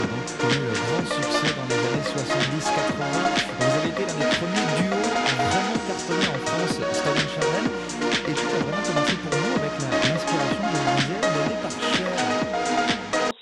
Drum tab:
CC |----------------|----------------|----------------|x---------------|
RD |--x---x---x---x-|--x---x---x---x-|--x---x---x---x-|--x---x---x---x-|
HH |--o---o---o---o-|--o---o---o---o-|--o-o-o---o---o-|--o-o-o---o---o-|
SH |x-xxx-xxx-xxx-xx|x-xxx-xxx-xxx-xx|x-xxx-xxx-xxx-xx|x-xxx-xxx-xxx-xx|
CP |----x-x-----x---|----x-------x---|----x-x-----x---|----x-------x---|
SD |---------rr-----|-r-----------r--|-r-------rr-----|-----r--------r-|
BD |o---o---o---o---|o---o---o---o---|o---o---o-------|o---o---o---o---|

CC |----------------|----------------|----------------|
RD |--x---x---x---x-|--x---x---x---x-|--x---x---x---x-|
HH |--o-o-o---o---o-|--o-o-o---o---o-|--o-o-o---o---o-|
SH |x-xxx-xxx-xxx-xx|x-xxx-xxx-xxx-xx|x-xxx-xxx-xxx-xx|
CP |----x-x-----x---|----x-------x---|----x-x-----x---|
SD |-----r--------r-|-----r--------r-|-----r--------r-|
BD |o---o---o---o---|o---o---o---o---|o---o---o---o---|